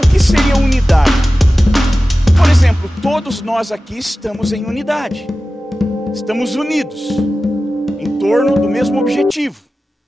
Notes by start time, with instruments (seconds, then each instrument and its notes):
0.03 sub bass E1, kick, closed hi-hat
0.20 kick, closed hi-hat, muted conga
0.29 high conga
0.38 snare, closed hi-hat
0.54 closed hi-hat, high conga
0.72 closed hi-hat
0.89 sub bass E1, kick, closed hi-hat
1.06 snare, closed hi-hat
1.15 closed hi-hat
1.24 closed hi-hat
1.41 kick, closed hi-hat
1.58 kick, closed hi-hat, muted conga
1.66 high conga
1.75 snare, closed hi-hat
1.84 closed hi-hat
1.93 closed hi-hat, muted conga, high conga
2.10 sub bass E1, closed hi-hat
2.27 sub bass E2, kick, closed hi-hat, high conga
2.36 snare, closed hi-hat, muted conga
2.45 snare, closed hi-hat
2.53 kick, closed hi-hat
2.62 closed hi-hat
2.79 analog synth pad D4 A4 B4 C5 G5
2.97 muted conga
3.04 high conga
3.30 high conga
4.34 muted conga
4.43 high conga
4.68 high conga
5.11 muted conga
5.29 muted conga
5.72 muted conga
5.81 high conga
6.07 high conga
7.10 muted conga
7.18 high conga
7.44 muted conga, high conga
7.88 muted conga
8.05 muted conga
8.14 analog synth pad G4 A4 E5 F#5
8.30 soft synth lead C#5
8.48 muted conga
8.56 high conga
8.82 high conga
8.99 soft synth lead B4
9.17 soft synth lead G4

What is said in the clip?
o que seria unidade? Por exemplo, todos nós aqui estamos em unidade. Estamos unidos em torno do mesmo objetivo.